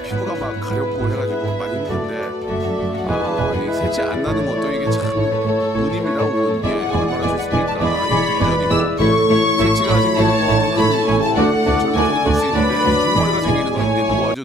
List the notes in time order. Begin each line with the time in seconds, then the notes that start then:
Already playing: B3 E4 B4 D5
0.10 G#1 G#2 B3 E4 B4 C#5
0.26 G#2 E4
0.40 G#1 G#2 B3 E4 B4
0.55 G#2 E4
0.70 G#1 G#2 B3 E4 G#4 B4
0.85 G#2 E4
0.99 G#1 G#2 B3 E4 B4
1.14 G#2 E4
1.29 B3 E4 B4 E5
1.44 G#2 E4
1.59 B3 E4 B4
1.73 G#2 E4
1.89 F#1 F#2 A3 F#4 A4 D5
2.19 A3 F#4 B4 D5
2.48 F#1 F#2 A3 F#4 A4 D5 E5
2.64 F#2 F#4
2.79 F#1 F#2 A3 F#4 D5
2.93 F#2 F#4 F#5
3.08 E1 E2 G#3 E4 G#4 B4 G#5
3.23 E2 G#4 A5
3.37 E1 E2 G#3 E4 G#4 B4 G#5
3.52 E2 G#4 F#5
3.68 G#3 E4 B4 E5
3.82 E2 G#4
3.97 G#3 E4 B4
4.12 E2 G#4 D5
4.26 A1 A2 A3 E4 A4 C#5 D5
4.56 A3 E4 C#5
4.73 C#5
4.85 A1 A2 A3 E4 A4 B4 C#5
5.01 A2 A4 D5
5.16 A1 A2 A3 E4 A4 C#5
5.31 A2 A4 B4
5.45 A1 A2 A3 E4 A4 C#5
5.61 A2 A4
5.75 A1 A2 A3 E4 A4 C#5
5.90 A2 A4
6.04 A3 E4 B4 C#5
6.19 A2 A4
6.34 A3 E4 A4 C#5
6.48 A2 A4
6.63 E1 E2 G#3 E4 G#4 D5 E5
6.77 F#5
6.92 E1 E2 G#3 E4 G#4 D5 G#5
7.07 F#5
7.22 E1 E2 G#3 E4 G#4 B4 D5 G#5
7.38 F#5
7.51 E1 E2 G#3 E4 G#4 D5 G#5
7.67 A5
7.81 E1 E2 G#3 E4 G#4 D5 B5
8.10 E1 E2 G#3 E4 G#4 C#5 D5
8.40 E1 E2 G#3 E4 G#4 B4 D5
8.70 E1 E2 G#3 E4 G#4 D5 E6
8.99 A1 A2 A3 E4 A4 C#5 C#6
9.29 A1 A2 A3 E4 C#5
9.58 A1 A2 A3 E4 C#5 E5
9.88 A1 A2 A3 E4 C#5 D5 B5
10.18 A1 A2 A3 E4 C#5 A5
10.47 A1 A2 A3 E4 C#5
10.77 A1 A2 A3 E4 A4 C#5 B5
10.92 A5
11.06 A1 A2 A3 E4 C#5 G#5
11.22 A5
11.36 D2 A3 D4 F#4 D5 F#5
11.66 D2 A3 D4 F#4 D5
11.95 D2 A3 D4 F#4 D5 G#5
12.26 D2 A3 D4 F#4 D5
12.40 A5
12.55 D2 F#3 D4 F#4 B4 D5 B5
12.85 D2 F#3 D4 F#4 D5
13.15 E1 E2 G#3 E4 G#4 D5
13.46 E1 E2 G#3 E4 G#4 D5 G#5
13.77 A1 A2 A3 E4 C#5 G#5
14.08 A1 A2 A3 E4 C#5